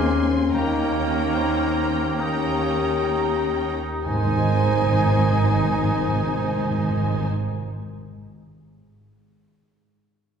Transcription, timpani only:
0.54 3.07 D#3 medium
4.05 4.11 G#2 medium
4.11 4.18 G#2 medium
4.18 4.24 G#2 medium
4.24 4.30 G#2 medium
4.31 4.37 G#2 medium
4.37 4.43 G#2 medium
4.43 4.49 G#2 medium
4.49 4.55 G#2 medium
4.55 4.61 G#2 medium
4.61 4.66 G#2 medium
4.66 4.73 G#2 medium
4.73 4.79 G#2 medium
4.79 4.86 G#2 medium
4.86 4.92 G#2 medium
4.92 4.98 G#2 medium
4.99 5.05 G#2 medium
5.05 5.11 G#2 medium
5.11 5.18 G#2 medium
5.18 5.24 G#2 medium
5.24 5.30 G#2 medium
5.30 5.37 G#2 medium
5.37 5.44 G#2 medium
5.44 5.50 G#2 medium
5.50 5.56 G#2 medium
5.56 5.62 G#2 medium
5.63 5.69 G#2 medium
5.70 5.76 G#2 medium
5.77 5.83 G#2 medium
5.83 5.90 G#2 medium
5.90 5.96 G#2 medium
5.96 6.03 G#2 medium
6.03 6.08 G#2 medium
6.08 6.14 G#2 medium
6.14 6.20 G#2 medium
6.20 6.27 G#2 medium
6.27 6.33 G#2 medium
6.34 6.40 G#2 medium
6.40 6.46 G#2 medium
6.46 6.52 G#2 medium
6.52 6.58 G#2 medium
6.59 6.65 G#2 medium
6.65 6.71 G#2 medium
6.71 6.77 G#2 medium
6.77 6.84 G#2 medium
6.84 6.90 G#2 medium
6.90 6.96 G#2 medium
6.97 7.03 G#2 medium
7.03 7.09 G#2 medium
7.09 7.15 G#2 medium
7.15 7.22 G#2 medium
7.22 7.28 G#2 medium

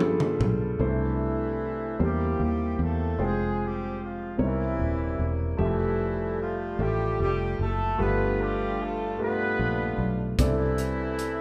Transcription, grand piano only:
0.00 0.81 G2 medium
0.00 0.82 G3 medium
0.00 0.80 D4 medium
0.00 0.81 F4 medium
0.00 0.81 G#4 medium
0.00 0.39 A4 medium
0.00 0.82 B4 medium
0.79 1.96 C3 soft
0.79 1.54 A3 soft
0.79 1.55 D4 soft
0.79 1.55 E4 soft
0.79 1.55 C5 medium
1.99 3.16 G3 soft
1.99 2.74 A#3 soft
1.99 2.06 D4 soft
1.99 2.75 G4 soft
1.99 2.75 C5 soft
2.06 2.78 E4 soft
3.19 3.94 G#3 medium
3.19 3.94 F4 soft
3.19 3.95 C5 medium
3.19 3.94 G5 soft
4.37 5.55 C3 soft
4.37 5.13 C4 soft
4.37 4.46 D#4 soft
4.37 5.14 A#4 soft
4.37 5.14 C#5 soft
4.44 5.17 E4 soft
5.57 6.34 F3 soft
5.57 6.33 A3 medium
5.57 6.34 G4 soft
5.57 6.34 E5 medium
6.79 7.54 A3 soft
6.79 7.55 F4 soft
6.79 7.55 G4 soft
6.79 7.55 E5 medium
7.98 9.15 G2 soft
7.98 8.73 A3 medium
7.98 8.74 F4 medium
7.98 8.74 G4 medium
7.98 8.74 B4 medium
9.18 9.94 A3 soft
9.18 9.94 F4 soft
9.18 9.94 G4 soft
9.18 9.94 B4 soft
10.38 11.41 C3 soft
10.38 11.14 C4 medium
10.38 10.46 D4 soft
10.38 11.14 A4 medium
10.38 11.14 D5 medium
10.45 11.17 E4 soft

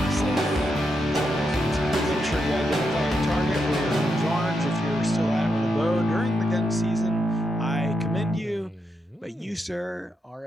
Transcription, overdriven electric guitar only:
0.00 0.35 G2 loud
0.00 0.36 D3 medium
0.00 0.35 G3 loud
0.00 0.36 B3 loud
0.00 0.37 D4 loud
0.36 0.55 G2 medium
0.36 0.54 D3 medium
0.36 0.55 G3 medium
0.36 0.55 B3 medium
0.36 0.57 D4 medium
0.56 0.74 D3 medium
0.56 0.75 F#3 medium
0.56 0.76 A3 medium
0.56 0.76 D4 loud
0.75 1.14 D3 medium
0.75 1.15 F#3 loud
0.75 1.15 A3 loud
0.75 1.16 D4 loud
1.14 1.34 D3 medium
1.14 1.35 F#3 medium
1.14 1.35 A3 medium
1.14 1.35 D4 medium
1.35 1.52 D3 medium
1.35 1.53 F#3 medium
1.35 1.54 A3 loud
1.35 1.53 D4 medium
1.54 1.92 D3 loud
1.54 1.92 F#3 loud
1.54 1.94 A3 medium
1.54 1.93 D4 medium
1.93 2.12 D3 medium
1.93 2.12 F#3 medium
1.93 2.13 A3 medium
1.93 2.13 D4 medium
2.13 2.31 D3 medium
2.13 2.31 F#3 medium
2.13 2.32 A3 medium
2.13 2.32 D4 medium
2.32 2.71 D3 medium
2.32 2.71 F#3 medium
2.32 2.72 A3 loud
2.32 2.72 D4 loud
2.72 2.91 D3 medium
2.72 2.91 F#3 medium
2.72 2.92 A3 medium
2.72 2.92 D4 medium
2.92 3.10 D3 medium
2.92 3.11 F#3 medium
2.92 3.11 A3 medium
2.92 3.11 D4 medium
3.12 3.51 D3 medium
3.12 3.51 F#3 medium
3.12 3.52 A3 medium
3.12 3.52 D4 loud
3.52 3.71 D3 medium
3.52 3.71 F#3 medium
3.52 3.72 A3 medium
3.52 3.72 D4 medium
3.72 3.90 D3 medium
3.72 3.91 F#3 medium
3.72 3.91 A3 medium
3.72 3.91 D4 medium
3.90 8.33 A2 medium
3.90 8.35 E3 medium
3.90 8.36 A3 medium
3.90 8.36 C#4 loud
3.90 8.37 E4 medium

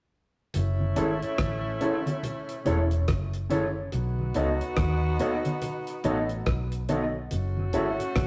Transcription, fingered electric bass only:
0.56 0.94 F#1 loud
0.98 1.21 G#1 medium
1.40 1.78 A1 medium
2.68 3.06 E1 medium
3.09 3.90 F#1 medium
3.94 4.33 B1 medium
4.36 4.59 C#2 medium
4.78 5.17 D#2 medium
6.06 6.44 A1 loud
6.47 7.28 B1 medium
7.32 7.71 F#1 loud
7.75 7.98 G#1 medium
8.17 8.27 A1 medium

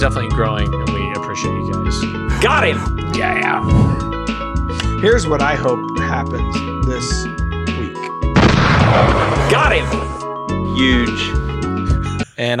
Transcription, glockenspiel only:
0.02 0.29 D#6 medium
0.32 0.87 C#6 loud
0.88 1.17 C#6 loud
1.16 1.30 B5 medium
1.30 1.74 C#6 medium
1.73 1.85 E6 loud
1.87 2.00 F#6 medium
2.01 2.53 F#6 loud
2.57 3.15 E6 loud
3.13 3.40 C#6 medium
3.43 3.49 B5 medium
3.57 3.96 C#6 medium
4.00 4.12 E6 loud
4.14 4.28 F#6 medium
4.28 4.80 E6 loud
4.85 5.37 E6 loud
5.41 5.67 C#6 loud
5.69 5.75 B5 medium
5.83 5.96 C#6 medium
5.98 6.55 C#6 loud
6.53 7.06 E6 loud
7.10 7.98 G#6 loud
7.95 8.10 B5 medium
8.09 8.49 C#6 loud
8.52 9.10 E6 loud
9.08 9.37 D#6 medium
9.37 9.90 C#6 medium
9.93 10.22 C#6 loud
10.22 10.35 B5 medium
10.36 10.79 C#6 loud
10.79 10.85 E6 loud
10.93 11.06 F#6 medium
11.07 11.65 F#6 loud
11.64 12.16 E6 loud
12.21 12.24 F#6 loud

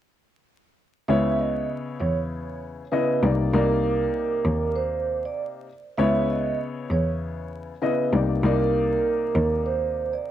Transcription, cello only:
1.09 1.57 C#2 loud
2.00 2.76 E2 medium
3.23 3.38 C2 loud
3.54 4.02 C2 loud
4.45 5.21 D#2 loud
5.98 6.47 C#2 loud
6.90 7.66 E2 medium
8.13 8.28 C2 medium
8.43 8.92 C2 loud
9.35 10.11 D#2 loud

